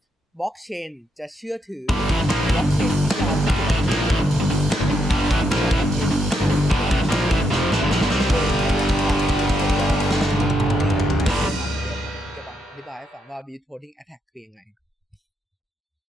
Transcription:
1.89 G1 G2 D3 G3, kick, open hi-hat
2.09 A1 A2 E3, kick, open hi-hat
2.19 G1 G2 D3, snare
2.29 A#1 A#2 F3 A#3, snare, open hi-hat
2.49 A1 A2 E3, kick, open hi-hat
2.59 G1 G2 D3
2.70 open hi-hat
2.79 G1 G2 D3
2.89 G1 G2 D3, open hi-hat
3.10 muted overdriven electric guitar stroke, muted picked electric bass stroke, snare, open hi-hat
3.19 G1 G2 D3
3.28 G1 G2 D3, open hi-hat
3.47 G1 G2 D3 G3, kick, open hi-hat
3.68 A1 A2 E3, kick, snare, open hi-hat
3.79 G1 G2 D3, snare
3.88 A#1 A#2 F3 A#3, snare, open hi-hat
4.09 A1 A2 E3, kick, open hi-hat
4.18 G1 G2 D3
4.31 open hi-hat
4.40 G1 G2 D3
4.50 G1 G2 D3, open hi-hat
4.70 muted picked electric bass stroke, muted overdriven electric guitar stroke, snare, open hi-hat
4.80 G1 G2 D3
4.90 G1 G2 D3, open hi-hat
5.10 G1 G2 D3 G3, kick, open hi-hat
5.30 A1 A2 E3, kick, open hi-hat
5.40 G1 G2 D3
5.50 A#1 A#2 F3 A#3, snare, open hi-hat
5.71 A1 A2 E3, kick, open hi-hat
5.80 G1 G2 D3
5.92 open hi-hat
6.01 G1 G2 D3
6.10 G1 G2 D3, open hi-hat
6.31 muted overdriven electric guitar stroke, muted picked electric bass stroke, snare, open hi-hat
6.40 G1 G2 D3
6.50 G1 G2 D3, open hi-hat
6.70 G1 G2 D3 G3, kick, open hi-hat
6.90 A1 A2 E3, kick, open hi-hat
7.00 G1 G2 D3, snare
7.09 A#1 A#2 F3 A#3, snare, open hi-hat
7.29 A1 A2 E3, kick, open hi-hat
7.40 G1 G2 D3
7.50 F1 F2 C3 F3, snare
7.70 A1 A2 E3, snare
7.80 G1 G2 D3
7.91 A#1 A#2 F3, snare
8.01 G1 G2 D3, snare
8.10 C2 C3 G3 C4, snare
8.20 snare
8.29 G1 G2 D3 G3, kick, crash
8.49 kick, crash
8.59 crash
8.69 kick, crash
8.79 crash
8.89 kick, crash
8.99 crash
9.09 kick, crash
9.19 crash
9.28 kick, crash
9.39 crash
9.49 kick, crash
9.59 crash
9.69 kick, crash
9.79 crash
9.89 kick, crash
10.00 crash
10.11 snare
10.21 snare
10.30 high tom
10.40 high tom
10.50 high tom
10.60 mid tom
10.70 mid tom
10.80 mid tom
10.90 mid tom
11.00 mid tom
11.10 floor tom
11.20 floor tom
11.26 G1 G2 D3 G3, kick, snare, crash

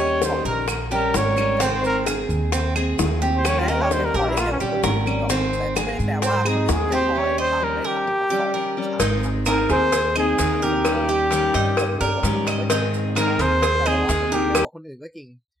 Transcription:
Already playing: D#2 D#3 G3 C#4 G4 C#5
0.00 D#5
0.22 D#3 G3 C#4 G4 C5, high bongo, maracas
0.45 A#1 A#4, maracas
0.68 muted steel-string acoustic guitar stroke, high bongo, claves, maracas
0.91 G3 C#4 G4 A#4, high bongo, maracas
1.13 G#1 D#3 G3 C#4 G4 A#4 C#5, high bongo, low bongo, maracas
1.37 G3 C#4 G4, high bongo, claves, maracas
1.60 D#3 G#3 C4 G#4 C5, high bongo, maracas
1.84 A#4, maracas
2.06 D#3 G#3 C4 G#4, high bongo, claves, maracas
2.29 D#2, maracas
2.52 C4, muted steel-string acoustic guitar stroke, high bongo, maracas
2.76 G#3 C4 G#4, claves, maracas
2.99 D#2 D#3 G#3 C4 G#4, high bongo, low bongo, maracas
3.22 G#3 C4 G4 G#4, maracas
3.37 C5
3.45 D#3 G3 C#4 G4 C#5, high bongo, claves, maracas
3.60 F4
3.68 A#4 D#5, high bongo, maracas
3.82 C#5
3.91 D#3 G3 C#4 G4 C5, high bongo, maracas
4.05 A#4
4.14 A#1 G4 A#4, maracas
4.28 E4
4.37 F4, muted steel-string acoustic guitar stroke, high bongo, claves, maracas
4.51 C#4
4.60 A#1 G3 C#4 G4, high bongo, maracas
4.83 G#1 D#3 G3 C#4 G4 A#4, high bongo, low bongo, maracas
5.06 G3 C#4 G4, high bongo, claves, maracas
5.29 D#3 G#3 C4 G#4, high bongo, maracas
5.53 maracas
5.75 D#3 G#3 C4 G#4, high bongo, claves, maracas
5.99 G#2, maracas
6.22 C4 C5, muted steel-string acoustic guitar stroke, high bongo, maracas
6.45 G#3 C4 D#4 G#4, claves, maracas
6.68 D#2 D#3 G#3 C4 G#4, high bongo, low bongo, maracas
6.72 G#4
6.91 G#3 C4 G4 G#4 C5, maracas
7.14 D#3 G3 C#4 G4
7.18 C#5
7.38 C5 D#5
7.61 D#3 G3 C#4 G4 A#4
7.84 G4 A#4
8.07 muted steel-string acoustic guitar stroke
8.30 G3 C#4 G4
8.54 D#3 G3 C#4 G4 A#4
8.77 G3 C#4 G4
8.99 G#1 D#3 G#3 C4 D#4 G#4, cowbell, maracas
9.23 maracas
9.46 D#3 G#3 C4 D#4 G#4 A#4, cowbell, claves, maracas
9.69 D#2 G#3 C4 G#4 C5, cowbell, maracas
9.92 G#4, muted steel-string acoustic guitar stroke, cowbell, maracas
10.15 G#3 C4 D#4 G#4 D#5, claves, maracas
10.38 D#2 D#3 G#3 C4 G#4, cowbell, maracas
10.62 D#4 G4 A#4, maracas
10.84 D#3 G3 C#4 G4, cowbell, claves, maracas
11.09 G4, maracas
11.30 D#3 G3 C#4 G4 A#4, cowbell, maracas
11.54 G2 G3 C#4 D#4 G4, cowbell, maracas
11.77 muted steel-string acoustic guitar stroke, cowbell, claves, maracas
12.00 G2 G3 C#4 G4 A#4, maracas
12.23 G#2 D#3 G3 C#4 G4, cowbell, maracas
12.47 D#5, cowbell, claves, maracas
12.70 D#3 G#3 C4 D#4 G#4, cowbell, maracas
12.94 maracas
13.15 D#3 G#3 C4 D#4 G#4 A#4, cowbell, claves, maracas
13.39 D#2 G#3 C4 G#4 C5, cowbell, maracas
13.62 G#4, muted steel-string acoustic guitar stroke, cowbell, maracas
13.85 G#3 C4 D#4 G#4 D#5, claves, maracas
14.08 D#2 D#3 G#3 C4 G#4, cowbell, maracas
14.31 D#4 G4 A#4, maracas
14.54 D#3 G3 C#4 G4, cowbell, claves, maracas

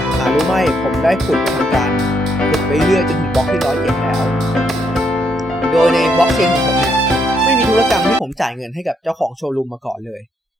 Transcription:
Already playing: C2 C3 E3 C4 E4 G4 A4 B4
0.11 cajon bass, tambourine
0.25 C4 E4 A4
0.39 cajon slap, tambourine
0.66 C4 E4 A4, cajon bass, tambourine
0.94 cajon bass
1.20 cajon bass, tambourine
1.32 C4 E4 G4, cajon slap
1.46 cajon slap, tambourine
1.59 C4 E4 A4, cajon slap
1.72 G1 G2 B3 D4 G4, cajon bass, tambourine
1.99 cajon slap, tambourine
2.26 cajon slap, tambourine
2.39 B3 D4 G4
2.54 cajon slap, tambourine
2.80 B3 D4 G4, cajon bass, tambourine
3.08 cajon slap, tambourine
3.34 cajon bass, tambourine
3.48 B4 D5, cajon slap
3.61 G4 B4, cajon slap, tambourine
3.75 E4 G4, cajon slap
3.87 A1 A2 C4 F4 A4, cajon bass, tambourine
4.14 tambourine
4.41 cajon slap, tambourine
4.55 C4 F4 C5
4.69 cajon slap, tambourine
4.95 C4 F4 A4, cajon bass, cajon slap, tambourine
5.50 F5
5.62 C4 F4 A4
5.76 D5 A5
5.88 C4 F4 A4
6.03 E5 C6
6.29 C2 C3 C4 E4 G4 C5 F5, cajon bass, tambourine
6.42 C4 E4 G4 C5
6.55 G5, tambourine
6.83 A5, cajon slap, tambourine
7.09 C4 E4 G4 C5 G5, cajon bass, tambourine
7.36 A5
7.62 C4 E4 G4 C5 G5, cajon bass, tambourine
7.90 cajon slap, tambourine
8.04 C4 E4 G4 D5
8.15 E5

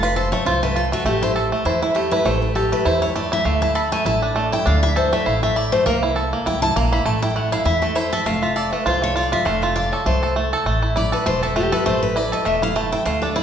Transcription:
Already playing: F1 A3 A4
0.03 F4 B4
0.16 A4 C5
0.32 A3 C#5
0.46 C2 F4 C5
0.63 A3 B4
0.76 F4 A4
0.92 A3 F#4
1.05 A1 A3 G4
1.22 E4 C5
1.36 A4
1.52 A3
1.65 E2 E4 C5
1.82 E4
1.95 A3 G4
2.11 E4 B4
2.25 A1 A3 C5
2.42 E4
2.55 G4 A4
2.72 A3 B4
2.85 E2 E4 C5
3.02 E4 C#5
3.16 A3 D5
3.32 E4 E5
3.45 D2 A3 F5
3.62 E4 A5
3.75 A4 B5
3.92 A3 G#5
4.05 A1 E4 A5
4.22 D4
4.36 A3
4.52 E4 G5
4.66 D2 D4 F5
4.83 E4 E5
4.96 A4 C5
5.13 A3 E5
5.26 A1 E4 F5
5.43 A3 E5
5.56 E4 D5
5.72 A3 C5
5.86 C2 A#3 A#4
6.03 E4
6.16 A4
6.33 A#3
6.46 C2 E4 G5
6.62 E4 A5
6.76 A#1 A#3 A#5
6.92 E4 B5
7.05 A1 A3 A5
7.22 E4 G5
7.36 A3 F#5
7.52 E4 F5
7.65 E2 E4 E5
7.82 A3 A4
7.95 E4 C5
8.13 A4 E5
8.26 F1 A3 F5
8.42 F4 E5
8.56 A4 D5
8.73 A3 B4
8.86 C2 F4 C5
9.02 A3 C#5
9.16 F4 D5
9.32 F4 E5
9.45 F1 A3 F5
9.62 F4 E5
9.76 F4 D5
9.92 A4 C#5
10.06 C2 A3 C5
10.23 A4
10.36 A3
10.53 A4
10.66 A1 A3
10.82 E4
10.96 E4 D5
11.12 A4 B4
11.26 E1 A3 C5
11.43 E4 A4
11.56 A3 G4
11.72 A4 B4
11.85 A1 A3 C5
12.03 B4
12.16 E4 D5
12.32 A4 D#5
12.45 E1 A3 E5
12.62 E4 F5
12.76 A3 A5
12.92 E4 G5
13.05 D2 A3 F5
13.22 D4 A4
13.36 E4 D5

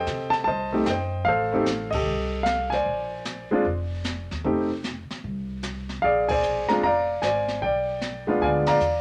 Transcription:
Already playing: G4 A4 C5 D#5 G5
0.06 C3, snare, hi-hat pedal
0.30 A5, snare
0.44 C2 C5 D#5 A5, brush sweep, kick
0.72 A3 C4 D#4 G4
0.86 F#2 D#5 G5, snare, hi-hat pedal
0.90 C5
1.25 A1 A4 C5 F5, brush sweep, kick
1.52 A3 C4 D#4 G4
1.66 snare, hi-hat pedal
1.91 G1 G4 A4 D#5, kick, ride
2.05 C2, brush sweep
2.43 F5, snare, hi-hat pedal
2.70 C5 D5 G#5, snare
2.86 A#1, brush sweep, kick
3.25 snare, hi-hat pedal
3.51 G#3 C4 D4 F4
3.65 F1, brush sweep, kick
4.04 snare, hi-hat pedal
4.31 D#2, snare
4.44 F1 A3 C4 D#4 G4, brush sweep, kick
4.84 snare, hi-hat pedal
5.11 muted upright bass stroke, snare
5.24 C2, brush sweep, kick
5.63 snare, hi-hat pedal
5.89 snare
6.02 A#1 G#4 D5 F5, brush sweep, kick
6.28 C5 D5 G#5, kick, ride
6.43 hi-hat pedal
6.69 G#3 C4 D4 F4 A#5, muted upright bass stroke, snare
6.82 F1 D5 F5 A#5, brush sweep, kick
7.22 G#1 C5 D5 G#5, snare, hi-hat pedal
7.48 snare
7.62 B1 D5 G5, brush sweep, kick
8.01 snare, hi-hat pedal
8.27 G#3 B3 D4 F4
8.41 D2 D5 F5 G#5, brush sweep, kick
8.66 D5 F5 A#5, snare, ride
8.80 E2, hi-hat pedal

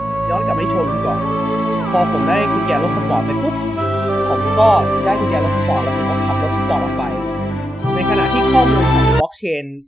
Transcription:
Already playing: A1 A2 C#4 E4 C#5
0.54 E4
0.87 G4 D5
1.20 A4 C#5
1.86 E4 G4
2.18 C#4
2.49 E4
2.82 D3
3.14 E4
3.77 G1 G2 C4 E4 G4 E5
4.09 D5
4.41 A4
4.75 G4
5.07 E4 C5
5.42 D4
5.77 E4 G4
6.46 E4
6.81 F3
7.15 E4
7.49 D4
7.82 C2 C3 G3 C4 E4 G4 G5
8.80 A4 A5
9.12 A#4 A#5

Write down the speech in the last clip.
ย้อนกลับมาที่โชว์รูมก่อนพอผมได้กุญแจรถสปอร์ตไปปุ๊บผมก็ได้กุญแจรถสปอร์ตแล้วผมก็ขับรถสปอร์ตออกไปในขณะที่ข้อมูลของบล็อกเชน